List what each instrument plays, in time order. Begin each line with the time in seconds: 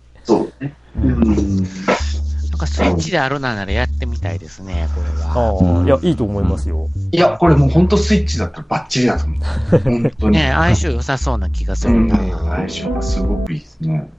0.97 analog synth bass D2
1.16 analog synth bass D2
1.50 analog synth bass G2
2.00 analog synth bass D2
2.87 analog synth bass F2
3.70 analog synth bass D2
3.88 analog synth bass D2
4.22 analog synth bass G2
4.73 analog synth bass D2
6.43 analog synth bass D2
6.61 analog synth bass D2
6.95 analog synth bass G2
7.46 analog synth bass D2
8.31 analog synth bass F2
9.16 analog synth bass D2
9.34 analog synth bass D2
9.68 analog synth bass G2
10.19 analog synth bass D2
11.21 analog synth bass C2
11.39 analog synth bass D2
11.55 analog synth bass A1
11.88 analog synth bass A1, analog synth pad G3 A4 E5, kick, closed hi-hat
12.07 analog synth bass A1
12.23 closed hi-hat
12.40 analog synth bass D2
12.56 snare, closed hi-hat
12.86 felt piano B3
12.90 analog synth bass A1, felt piano C4, closed hi-hat
12.95 felt piano G4
13.09 kick
13.25 kick, closed hi-hat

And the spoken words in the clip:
そうね。ううんん。なんかスイッチであるならやってみたいですね、これあは。あ、いや、いいと思いますよ。いや、これもう本当スイッチだったらバッチリだと思う。本当に。ね相性良さそうな気がすうん。相性がすごくいいですね。